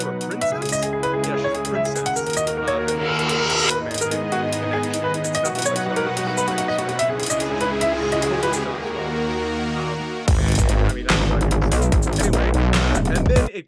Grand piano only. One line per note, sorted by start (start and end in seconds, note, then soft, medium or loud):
0.41 0.48 E5 medium
0.52 0.58 G#4 medium
0.62 0.68 G#4 medium
0.72 0.79 D#5 medium
0.83 0.89 G#4 medium
0.93 0.99 G#4 medium
1.03 1.09 B4 medium
1.14 1.20 G#4 medium
1.24 1.30 G#4 medium
1.34 1.40 G#4 medium
1.44 1.51 C#5 medium
1.55 1.61 G#4 medium
1.65 1.71 G#4 medium
1.75 1.81 E5 medium
1.85 1.92 G#4 medium
1.96 2.02 G#4 medium
2.06 2.12 F#5 medium
2.16 2.22 A#4 medium
2.26 2.33 A#4 medium
2.37 2.43 D#5 medium
2.47 2.53 A#4 medium
2.57 2.64 A#4 medium
2.68 2.74 C#5 medium
2.78 2.84 A#4 medium
2.88 2.94 A#4 medium
2.98 3.05 A#4 medium
3.09 3.15 A#4 medium
3.19 3.25 A#4 medium
3.29 3.36 A#4 medium
3.39 3.46 A#4 medium
3.50 3.56 A#4 medium
3.60 3.66 A#4 medium
3.70 3.77 B4 medium
3.81 3.87 D#4 medium
3.91 3.97 D#4 medium
4.01 4.07 A#4 medium
4.11 4.18 D#4 medium
4.22 4.28 D#4 medium
4.32 4.38 F#4 medium
4.42 4.49 D#4 medium
4.53 4.59 D#4 medium
4.63 4.69 D#4 medium
4.73 4.79 G#4 medium
4.83 4.90 D#4 medium
4.94 5.00 D#4 medium
5.04 5.10 B4 medium
5.14 5.21 D#4 medium
5.24 5.31 D#4 medium
5.35 5.41 D#5 medium
5.45 5.51 F#4 medium
5.55 5.62 F#4 medium
5.65 5.72 C#5 medium
5.76 5.82 F#4 medium
5.86 5.92 F#4 medium
5.96 6.03 A#4 medium
6.07 6.13 F#4 medium
6.17 6.23 F#4 medium
6.27 6.33 F#4 medium
6.37 6.44 B4 medium
6.48 6.54 F#4 medium
6.58 6.64 F#4 medium
6.68 6.75 D#5 medium
6.78 6.85 F#4 medium
6.89 6.95 F#4 medium
6.99 7.05 E5 medium
7.09 7.16 G#4 medium
7.20 7.26 G#4 medium
7.30 7.36 D#5 medium
7.40 7.46 G#4 medium
7.50 7.57 G#4 medium
7.61 7.67 B4 medium
7.71 7.77 G#4 medium
7.81 7.88 E5 medium
7.92 7.98 G#4 medium
8.02 8.08 G#4 medium
8.12 8.19 D#5 medium
8.23 8.29 G#4 medium
8.33 8.39 G#4 medium
8.43 8.49 B4 medium
8.53 8.60 G#4 medium